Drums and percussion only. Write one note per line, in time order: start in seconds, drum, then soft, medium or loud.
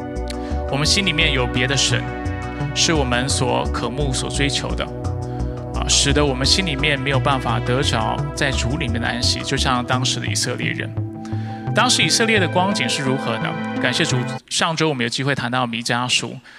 0.16 cabasa medium
0.33 cabasa medium
0.33 percussion blips soft
0.51 cabasa soft
0.69 cabasa soft
0.69 percussion blips medium
0.86 cabasa medium
1.03 cabasa medium
1.21 cabasa medium
1.21 percussion blips soft
1.38 cabasa soft
1.56 cabasa medium
1.56 percussion blips medium
1.73 cabasa soft
1.91 cabasa soft
2.08 cabasa soft
2.08 percussion blips soft
2.26 cabasa medium
2.43 cabasa soft
2.43 percussion blips medium
2.60 cabasa soft
2.78 cabasa soft
2.95 cabasa medium
2.95 percussion blips soft
3.13 cabasa soft
3.30 cabasa soft
3.30 percussion blips medium
3.48 cabasa soft
3.65 cabasa medium
3.83 cabasa soft
3.83 percussion blips soft
4.00 cabasa medium
4.18 cabasa soft
4.18 percussion blips medium
4.35 cabasa medium
4.53 cabasa soft
4.70 cabasa soft
4.70 percussion blips soft
4.87 cabasa soft
5.05 cabasa medium
5.05 percussion blips medium
5.22 cabasa soft
5.40 cabasa soft
5.57 cabasa soft
5.57 percussion blips soft
5.74 cabasa medium
5.92 cabasa soft
5.92 percussion blips medium
6.09 cabasa soft
6.27 cabasa soft
6.44 cabasa medium
6.44 percussion blips soft
6.61 cabasa soft
6.79 cabasa soft
6.79 percussion blips medium
6.96 cabasa soft
7.14 cabasa medium
7.31 cabasa soft
7.31 percussion blips soft
7.49 cabasa soft
7.66 cabasa soft
7.66 percussion blips medium
7.83 cabasa medium
8.01 cabasa soft
8.18 cabasa soft
8.18 percussion blips soft
8.36 cabasa soft
8.53 cabasa medium
8.53 percussion blips medium
8.70 cabasa soft
8.88 cabasa soft
9.05 cabasa soft
9.05 percussion blips soft
9.22 cabasa medium
9.40 cabasa soft
9.40 percussion blips medium
9.57 cabasa soft
9.75 cabasa soft
9.92 cabasa medium
9.92 percussion blips soft
10.10 cabasa soft